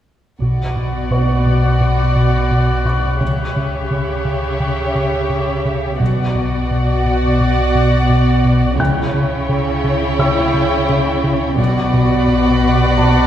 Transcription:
0.41 1.08 B1 soft
0.41 3.23 B1 medium
0.41 3.17 B2 soft
0.41 0.63 B2 medium
0.41 3.17 F#4 soft
0.41 3.17 D5 soft
0.41 3.17 F#5 soft
0.41 5.61 B5 soft
0.77 0.98 B2 soft
1.11 1.32 B2 soft
1.11 3.17 B4 soft
1.11 2.85 C#6 soft
1.11 5.62 F#6 soft
1.46 1.67 B2 soft
1.81 2.02 B2 medium
2.16 2.37 B2 soft
2.51 2.72 B2 soft
2.85 3.06 B2 soft
2.85 4.92 C#6 soft
3.21 3.87 C#2 soft
3.21 6.01 C#2 medium
3.21 3.42 C#3 medium
3.21 5.96 C#3 soft
3.21 5.97 G4 soft
3.21 5.97 C#5 soft
3.21 5.97 E5 soft
3.56 3.77 C#3 soft
3.91 4.12 C#3 soft
4.25 4.46 C#3 soft
4.60 4.81 C#3 medium
4.95 5.16 C#3 soft
5.30 5.51 C#3 soft
5.65 5.86 C#3 medium
5.99 8.81 B1 medium
5.99 6.66 B1 soft
5.99 8.75 B2 soft
5.99 6.21 B2 medium
5.99 8.75 F#4 soft
5.99 8.75 D5 medium
5.99 8.76 F#5 soft
6.36 6.56 B2 soft
6.71 6.92 B2 soft
7.06 7.27 B2 soft
7.40 7.61 B2 medium
7.75 7.96 B2 soft
8.10 8.31 B2 soft
8.45 8.66 B2 medium
8.79 9.45 C#2 medium
8.79 11.60 C#2 medium
8.79 11.54 C#3 medium
8.79 9.01 C#3 medium
8.79 11.55 E4 medium
8.79 11.55 C#5 medium
8.79 10.85 G5 soft
8.79 11.55 G5 medium
8.79 10.85 F#6 soft
9.14 9.35 C#3 medium
9.49 9.70 C#3 medium
9.84 10.05 C#3 medium
10.19 10.40 C#3 medium
10.19 12.25 E6 medium
10.54 10.75 C#3 medium
10.88 11.10 C#3 medium
10.88 12.94 E5 soft
11.24 11.45 C#3 medium
11.58 13.26 B1 medium
11.58 12.24 B1 medium
11.58 11.79 B2 medium
11.58 13.26 B2 medium
11.58 13.26 F#4 medium
11.58 13.26 D5 medium
11.58 13.26 F#5 medium
11.58 13.26 B5 soft
11.93 12.14 B2 medium
12.28 12.49 B2 medium
12.28 13.26 F#6 soft
12.63 12.84 B2 soft
12.97 13.20 B2 medium
12.97 13.26 A5 soft
12.97 13.26 A6 soft

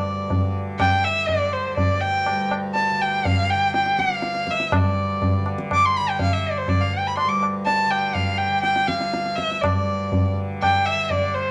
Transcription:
0.00 1.66 D2 medium
0.00 2.28 G2 medium
0.00 0.41 D3 medium
0.00 0.54 D5 medium
0.30 tabla tin medium
0.30 tabla ge medium
0.41 1.04 D3 medium
0.79 1.06 G5 medium
0.79 tabla na medium
0.79 tabla ge medium
1.04 2.91 D3 soft
1.04 1.29 E5 medium
1.28 1.54 D5 medium
1.28 tabla tin medium
1.28 tabla ge medium
1.53 1.76 C5 medium
1.66 4.16 D2 medium
1.76 2.02 D5 medium
1.76 tabla tin medium
1.76 tabla ge medium
2.00 2.50 G5 medium
2.26 4.76 G2 medium
2.26 tabla na medium
2.51 tabla na medium
2.74 3.03 A5 medium
2.74 tabla tin medium
2.91 3.54 D3 medium
3.01 3.27 G5 medium
3.25 3.52 F5 medium
3.25 tabla tin medium
3.25 tabla ge medium
3.50 5.39 D3 soft
3.50 3.74 G5 medium
3.74 4.01 G5 medium
3.74 tabla te medium
3.86 tabla te medium
3.99 4.52 F5 medium
3.99 tabla ke medium
4.10 tabla te soft
4.16 6.62 D2 medium
4.22 tabla te medium
4.35 tabla te medium
4.47 4.66 E5 medium
4.47 tabla ke soft
4.60 tabla te medium
4.66 4.78 E5 soft
4.72 tabla na medium
4.72 tabla ge medium
4.77 7.24 G2 medium
4.77 5.48 D5 medium
5.22 tabla tin medium
5.22 tabla ge medium
5.39 6.01 D3 medium
5.46 tabla na medium
5.58 tabla ke medium
5.71 5.87 D6 medium
5.71 tabla na medium
5.71 tabla ge medium
5.86 5.98 C6 medium
5.97 6.11 B5 medium
6.01 7.86 D3 medium
6.09 6.20 G5 medium
6.19 6.34 F5 medium
6.19 tabla tin medium
6.19 tabla ge medium
6.33 6.48 E5 medium
6.46 6.59 D5 medium
6.58 6.70 C5 medium
6.62 9.10 D2 medium
6.68 6.82 D5 medium
6.68 tabla tin medium
6.68 tabla ge medium
6.81 6.95 F5 medium
6.93 7.09 G5 medium
7.07 7.17 B5 medium
7.17 7.30 C6 medium
7.17 tabla na medium
7.24 9.72 G2 medium
7.29 7.42 D6 medium
7.43 tabla na medium
7.66 7.92 A5 medium
7.66 tabla tin medium
7.86 8.48 D3 medium
7.90 8.16 G5 medium
7.90 tabla na medium
8.14 8.40 F5 medium
8.14 tabla tin medium
8.14 tabla ge medium
8.38 8.62 G5 medium
8.48 10.34 D3 medium
8.62 8.89 G5 medium
8.62 tabla te medium
8.76 tabla te medium
8.87 9.37 F5 medium
8.87 tabla ke medium
9.01 tabla te soft
9.11 11.51 D2 soft
9.11 tabla te medium
9.26 tabla te medium
9.36 9.63 E5 medium
9.36 tabla ke medium
9.51 tabla te medium
9.61 10.35 D5 medium
9.61 tabla na medium
9.61 tabla ge medium
9.72 11.51 G2 medium
10.12 tabla tin medium
10.12 tabla ge medium
10.34 10.94 D3 medium
10.62 10.87 G5 medium
10.62 tabla na medium
10.62 tabla ge medium
10.85 11.12 E5 medium
10.94 11.51 D3 soft
11.10 11.36 D5 medium
11.10 tabla tin medium
11.10 tabla ge medium
11.34 11.51 C5 medium

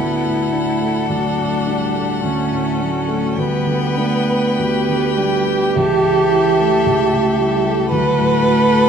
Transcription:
0.00 1.09 D2 soft
0.00 0.24 A2 soft
0.00 0.13 A3 soft
0.00 0.53 B3 medium
0.00 0.53 D4 soft
0.00 1.08 E4 medium
0.00 3.40 A4 soft
0.00 3.34 F#5 soft
0.24 0.70 A2 soft
0.53 1.13 A3 medium
0.53 0.98 D4 soft
0.82 1.27 A3 soft
1.09 2.22 D2 soft
1.09 1.69 F#3 medium
1.09 2.22 D4 medium
1.38 1.84 A2 soft
1.67 2.26 G3 medium
1.67 2.13 D4 soft
1.95 2.41 A3 soft
2.23 3.34 D2 soft
2.23 2.83 A3 soft
2.23 3.39 C#4 medium
2.52 2.97 A2 soft
2.79 3.38 F#3 medium
2.79 3.25 D4 soft
3.08 3.37 A3 soft
3.36 4.57 D2 medium
3.36 3.99 G3 medium
3.36 4.60 B3 medium
3.36 5.77 B4 medium
3.36 5.77 G5 soft
3.67 4.16 D3 soft
3.97 4.62 A3 medium
3.97 4.47 D4 soft
4.28 4.77 B3 soft
4.59 5.72 D2 soft
4.59 5.19 B3 medium
4.59 7.89 G4 medium
4.89 5.36 D3 soft
5.18 5.76 G3 medium
5.18 5.64 D4 soft
5.47 5.76 B3 soft
5.75 6.85 C#2 medium
5.75 6.87 E3 medium
5.75 7.91 A4 medium
5.75 7.89 E5 medium
6.04 6.48 C#3 soft
6.32 6.75 E4 soft
6.60 7.03 A3 soft
6.86 7.88 C#2 medium
6.86 7.40 A3 medium
7.13 7.55 C#3 soft
7.39 7.91 G3 medium
7.39 7.82 E4 medium
7.67 7.92 A3 soft
7.90 8.88 D2 medium
7.90 8.44 F#3 medium
7.90 8.88 A4 medium
7.90 8.88 B4 loud
7.90 8.88 F#5 medium
8.18 8.59 A2 soft
8.42 8.88 A3 medium
8.42 8.86 F#4 soft
8.71 8.88 A3 soft

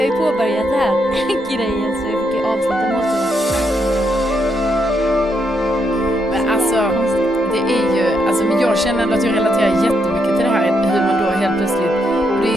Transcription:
0.00 12.55 G3 medium
0.00 12.55 C4 medium
0.00 12.55 E4 medium
0.00 0.11 A4 loud
0.00 12.55 A4 medium
0.10 0.52 B4 loud
0.51 1.70 C5 loud
2.12 2.72 C5 loud
2.70 2.92 F#5 medium
2.90 3.33 E5 loud
3.31 3.72 D5 loud
3.70 4.32 C5 loud
4.30 4.51 D5 medium
4.49 4.91 E5 loud
4.89 5.33 D5 medium
5.32 6.51 C5 medium
6.88 7.51 C5 loud
7.50 7.70 A4 medium
7.68 8.11 B4 medium
8.09 8.51 C5 medium
8.50 9.10 D5 loud
9.30 9.91 E5 loud
9.89 10.11 C5 medium
10.10 10.51 D5 loud
10.49 10.91 E5 loud
10.89 11.49 F#5 loud
11.68 12.31 B4 loud
12.29 12.49 G4 medium
12.47 12.55 A4 loud

